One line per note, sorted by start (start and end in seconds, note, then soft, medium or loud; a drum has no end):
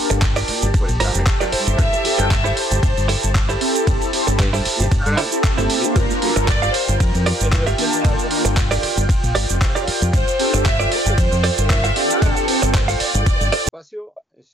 0.00 5.97 G4 medium
0.00 5.97 A5 medium
0.10 0.42 G1 medium
0.10 0.22 A#3 medium
0.10 0.22 D4 medium
0.10 0.22 F4 medium
0.10 0.22 A4 medium
0.10 muted clean electric guitar stroke loud
0.10 closed hi-hat medium
0.10 shaker medium
0.22 muted clean electric guitar stroke soft
0.22 kick loud
0.22 clap loud
0.22 closed hi-hat medium
0.22 ride medium
0.22 shaker medium
0.36 0.68 F4 medium
0.36 0.68 G4 medium
0.36 0.68 A#4 medium
0.36 0.68 D5 loud
0.36 open hi-hat medium
0.36 shaker soft
0.48 muted fingered electric bass stroke soft
0.48 open hi-hat loud
0.62 0.70 G1 loud
0.62 closed hi-hat medium
0.62 shaker medium
0.74 kick loud
0.74 closed hi-hat medium
0.74 ride medium
0.74 shaker medium
0.88 0.96 A#1 medium
0.88 closed hi-hat soft
0.88 shaker soft
1.00 1.10 G1 medium
1.00 1.20 F4 loud
1.00 1.21 G4 loud
1.00 1.21 A#4 loud
1.00 1.21 C5 loud
1.00 open hi-hat loud
1.14 1.22 F1 medium
1.14 closed hi-hat medium
1.14 shaker medium
1.26 kick loud
1.26 clap loud
1.26 closed hi-hat medium
1.26 ride medium
1.26 shaker medium
1.40 1.52 F4 medium
1.40 1.51 G4 medium
1.40 1.52 A#4 medium
1.40 1.51 D5 loud
1.40 closed hi-hat soft
1.40 shaker soft
1.52 2.05 E4 medium
1.52 2.05 G4 medium
1.52 2.05 A4 medium
1.52 2.05 C5 loud
1.52 1.77 C5 loud
1.52 muted fingered electric bass stroke soft
1.52 open hi-hat loud
1.67 1.75 G1 medium
1.67 closed hi-hat medium
1.67 shaker medium
1.78 1.88 G1 loud
1.78 2.19 E5 loud
1.78 kick loud
1.78 closed hi-hat medium
1.78 ride medium
1.78 shaker medium
1.93 closed hi-hat soft
1.93 shaker soft
2.04 2.17 C4 medium
2.04 2.17 E4 medium
2.04 2.17 G4 medium
2.04 2.17 A4 loud
2.04 open hi-hat loud
2.18 2.50 G1 medium
2.18 2.31 C4 loud
2.18 2.31 E4 medium
2.18 2.31 G4 medium
2.18 2.31 A4 loud
2.18 2.31 G5 loud
2.18 muted clean electric guitar stroke loud
2.18 closed hi-hat medium
2.18 shaker medium
2.30 2.57 E5 loud
2.30 muted clean electric guitar stroke soft
2.30 kick loud
2.30 clap loud
2.30 closed hi-hat medium
2.30 ride medium
2.30 shaker medium
2.44 2.77 E4 medium
2.44 2.77 G4 medium
2.44 2.77 A4 medium
2.44 2.77 C5 medium
2.44 shaker soft
2.57 3.61 C5 loud
2.57 open hi-hat loud
2.71 2.79 G1 loud
2.71 closed hi-hat medium
2.71 shaker medium
2.83 2.92 G1 loud
2.83 kick loud
2.83 closed hi-hat medium
2.83 ride medium
2.83 shaker medium
2.97 3.14 G1 loud
2.97 closed hi-hat soft
2.97 shaker soft
3.08 3.29 E4 loud
3.08 3.29 G4 medium
3.08 3.29 A4 loud
3.08 3.29 C5 loud
3.08 open hi-hat loud
3.23 3.55 G1 medium
3.23 closed hi-hat medium
3.23 shaker medium
3.35 kick loud
3.35 clap loud
3.35 closed hi-hat medium
3.35 ride medium
3.35 shaker medium
3.49 3.87 E4 medium
3.49 3.87 G4 medium
3.49 3.87 A4 medium
3.49 3.87 C5 loud
3.49 closed hi-hat soft
3.49 shaker soft
3.61 4.10 C4 medium
3.61 4.10 E4 medium
3.61 4.11 G4 medium
3.61 4.11 A4 medium
3.61 open hi-hat loud
3.75 closed hi-hat medium
3.75 shaker medium
3.87 3.97 G1 loud
3.87 kick loud
3.87 closed hi-hat medium
3.87 ride medium
3.87 shaker medium
4.02 closed hi-hat soft
4.02 shaker soft
4.13 4.25 C4 medium
4.13 4.25 E4 medium
4.13 4.26 G4 medium
4.13 4.26 C5 medium
4.13 open hi-hat loud
4.27 4.59 G1 medium
4.27 4.39 C4 medium
4.27 4.39 E4 medium
4.27 4.39 G4 medium
4.27 4.40 A4 medium
4.27 muted clean electric guitar stroke loud
4.27 shaker medium
4.39 muted clean electric guitar stroke soft
4.39 kick loud
4.39 clap loud
4.39 closed hi-hat medium
4.39 ride medium
4.39 shaker medium
4.53 4.86 E4 medium
4.53 4.86 G4 medium
4.53 4.86 A4 medium
4.53 4.86 C5 medium
4.53 open hi-hat medium
4.53 shaker soft
4.65 muted fingered electric bass stroke soft
4.65 open hi-hat loud
4.80 4.88 G1 loud
4.80 closed hi-hat medium
4.80 shaker medium
4.91 5.01 G1 medium
4.91 kick loud
4.91 closed hi-hat medium
4.91 ride medium
4.91 shaker medium
5.06 5.14 G2 loud
5.06 closed hi-hat soft
5.06 shaker soft
5.17 5.38 E4 loud
5.17 5.38 G4 medium
5.17 5.38 A4 loud
5.17 5.38 C5 loud
5.17 open hi-hat loud
5.31 5.80 C4 medium
5.31 5.81 E4 medium
5.31 5.81 G4 medium
5.31 5.81 A4 medium
5.31 shaker medium
5.44 kick loud
5.44 clap loud
5.44 closed hi-hat medium
5.44 ride medium
5.44 shaker medium
5.57 5.66 G1 medium
5.57 5.96 E4 medium
5.57 5.96 G4 medium
5.57 5.96 A4 medium
5.57 5.96 C5 loud
5.57 closed hi-hat soft
5.57 shaker soft
5.70 open hi-hat loud
5.83 6.19 A#3 medium
5.83 6.19 D4 medium
5.83 6.19 F4 medium
5.83 6.19 C5 medium
5.83 closed hi-hat soft
5.83 shaker medium
5.96 6.05 G1 loud
5.96 13.69 F4 medium
5.96 6.45 A#4 loud
5.96 13.69 G5 medium
5.96 kick loud
5.96 closed hi-hat medium
5.96 ride medium
5.96 shaker medium
6.10 closed hi-hat soft
6.10 shaker soft
6.21 6.34 A#3 medium
6.21 6.34 D4 medium
6.21 6.34 F4 medium
6.21 6.34 A4 loud
6.21 open hi-hat loud
6.36 6.68 G1 medium
6.36 6.48 A#3 medium
6.36 6.48 D4 medium
6.36 6.48 F4 medium
6.36 6.48 A4 loud
6.36 muted clean electric guitar stroke loud
6.36 closed hi-hat medium
6.36 shaker medium
6.48 6.74 D5 loud
6.48 muted clean electric guitar stroke soft
6.48 kick loud
6.48 clap loud
6.48 closed hi-hat medium
6.48 ride medium
6.48 shaker medium
6.62 6.94 F4 medium
6.62 6.94 G4 medium
6.62 6.95 A#4 medium
6.62 6.95 F5 loud
6.62 shaker soft
6.74 7.00 C5 loud
6.74 open hi-hat loud
6.88 6.96 G1 loud
6.88 closed hi-hat medium
6.88 shaker medium
7.00 7.10 F2 loud
7.00 7.52 A#4 medium
7.00 kick loud
7.00 closed hi-hat medium
7.00 ride medium
7.00 shaker medium
7.14 7.31 F2 loud
7.14 closed hi-hat soft
7.14 shaker soft
7.26 7.47 F4 loud
7.26 7.47 G4 medium
7.26 7.47 A#4 loud
7.26 7.47 D5 loud
7.26 open hi-hat loud
7.40 7.72 G1 medium
7.40 closed hi-hat medium
7.40 shaker medium
7.52 kick loud
7.52 clap loud
7.52 closed hi-hat medium
7.52 ride medium
7.52 shaker medium
7.66 8.05 F4 medium
7.66 8.05 G4 medium
7.66 8.05 A#4 medium
7.66 8.05 E5 medium
7.66 closed hi-hat soft
7.66 shaker soft
7.78 8.28 A#3 medium
7.78 8.28 D4 medium
7.78 8.28 F4 medium
7.78 8.28 A5 medium
7.78 open hi-hat loud
7.93 closed hi-hat soft
7.93 shaker medium
8.05 8.14 G1 loud
8.05 kick loud
8.05 closed hi-hat medium
8.05 ride medium
8.05 shaker medium
8.19 closed hi-hat soft
8.19 shaker soft
8.31 8.43 A#3 medium
8.31 8.43 D4 medium
8.31 8.43 F4 medium
8.31 8.43 A#4 medium
8.31 open hi-hat loud
8.45 8.76 G1 medium
8.45 8.57 A#3 medium
8.45 8.57 D4 medium
8.45 8.57 F4 medium
8.45 8.57 A4 medium
8.45 muted clean electric guitar stroke loud
8.45 closed hi-hat medium
8.45 shaker medium
8.57 muted clean electric guitar stroke soft
8.57 kick loud
8.57 clap loud
8.57 closed hi-hat medium
8.57 ride medium
8.57 shaker medium
8.71 9.03 F4 medium
8.71 9.03 G4 medium
8.71 9.03 A#4 medium
8.71 9.03 D5 loud
8.71 open hi-hat medium
8.71 shaker soft
8.83 muted fingered electric bass stroke soft
8.83 open hi-hat loud
8.97 9.05 G1 loud
8.97 closed hi-hat medium
8.97 shaker medium
9.09 kick loud
9.09 closed hi-hat medium
9.09 ride medium
9.09 shaker medium
9.23 9.31 A#1 loud
9.23 closed hi-hat soft
9.23 shaker soft
9.35 9.45 G1 medium
9.35 9.55 F4 loud
9.35 9.55 G4 medium
9.35 9.55 A#4 loud
9.35 9.55 D5 loud
9.35 open hi-hat loud
9.49 9.57 F1 medium
9.49 closed hi-hat medium
9.49 shaker medium
9.61 kick loud
9.61 clap loud
9.61 closed hi-hat medium
9.61 ride medium
9.61 shaker medium
9.75 10.13 F4 medium
9.75 10.13 G4 medium
9.75 10.13 A#4 medium
9.75 10.13 D5 loud
9.75 closed hi-hat soft
9.75 shaker soft
9.88 muted fingered electric bass stroke soft
9.88 open hi-hat loud
10.02 10.09 F2 medium
10.02 closed hi-hat medium
10.02 shaker medium
10.13 10.23 G1 loud
10.13 10.62 C5 loud
10.13 kick loud
10.13 closed hi-hat medium
10.13 ride medium
10.13 shaker medium
10.28 closed hi-hat soft
10.28 shaker soft
10.39 10.51 C4 medium
10.39 10.51 D4 medium
10.39 10.52 G4 medium
10.39 10.52 A4 loud
10.39 open hi-hat loud
10.53 10.85 G1 medium
10.53 10.65 C4 loud
10.53 10.66 D4 medium
10.53 10.66 G4 medium
10.53 10.66 A4 loud
10.53 muted clean electric guitar stroke loud
10.53 closed hi-hat medium
10.53 shaker medium
10.66 10.92 E5 loud
10.66 kick loud
10.66 clap loud
10.66 closed hi-hat medium
10.66 ride medium
10.66 shaker medium
10.79 11.12 F4 medium
10.79 11.12 A4 medium
10.79 11.12 C5 medium
10.79 11.12 D5 loud
10.79 shaker soft
10.92 11.18 D5 loud
10.92 open hi-hat loud
11.06 11.14 G1 loud
11.06 closed hi-hat medium
11.06 shaker medium
11.18 11.27 F2 loud
11.18 11.70 C5 loud
11.18 kick loud
11.18 closed hi-hat medium
11.18 ride medium
11.18 shaker medium
11.32 11.48 F2 loud
11.32 closed hi-hat soft
11.32 shaker soft
11.44 11.64 F4 loud
11.44 11.64 A4 loud
11.44 11.64 C5 loud
11.44 11.64 D5 loud
11.44 open hi-hat loud
11.58 11.90 G1 medium
11.58 closed hi-hat medium
11.58 shaker medium
11.70 11.96 E5 loud
11.70 kick loud
11.70 clap loud
11.70 closed hi-hat medium
11.70 ride medium
11.70 shaker medium
11.84 12.22 F4 medium
11.84 12.22 A4 medium
11.84 12.22 C5 medium
11.84 12.22 F5 medium
11.84 closed hi-hat soft
11.84 shaker soft
11.96 12.45 C4 medium
11.96 12.45 D4 medium
11.96 12.46 G4 medium
11.96 12.46 A4 medium
11.96 12.22 D5 loud
11.96 open hi-hat loud
12.10 closed hi-hat medium
12.10 shaker medium
12.22 12.32 G1 loud
12.22 12.74 A4 loud
12.22 kick loud
12.22 closed hi-hat medium
12.22 ride medium
12.22 shaker medium
12.36 closed hi-hat soft
12.36 shaker soft
12.48 12.60 C4 medium
12.48 12.60 D4 medium
12.48 12.60 G4 medium
12.48 12.61 C5 loud
12.48 open hi-hat loud
12.62 12.94 G1 medium
12.62 12.74 C4 medium
12.62 12.74 D4 medium
12.62 12.74 G4 medium
12.62 12.75 A4 medium
12.62 muted clean electric guitar stroke loud
12.62 closed hi-hat medium
12.62 shaker medium
12.74 12.99 C5 loud
12.74 muted clean electric guitar stroke soft
12.74 kick loud
12.74 clap loud
12.74 closed hi-hat medium
12.74 ride medium
12.74 shaker medium
12.88 13.20 F4 medium
12.88 13.21 A4 medium
12.88 13.21 C5 medium
12.88 13.21 F5 loud
12.88 open hi-hat medium
12.88 shaker soft
13.00 13.69 D5 loud
13.00 open hi-hat loud
13.15 13.22 G1 loud
13.15 shaker medium
13.26 kick loud
13.26 closed hi-hat medium
13.26 ride medium
13.26 shaker medium
13.41 13.48 G1 loud
13.41 closed hi-hat soft
13.41 shaker soft
13.52 13.69 F4 loud
13.52 13.69 A4 loud
13.52 13.69 C5 loud
13.52 13.69 D5 loud
13.52 open hi-hat loud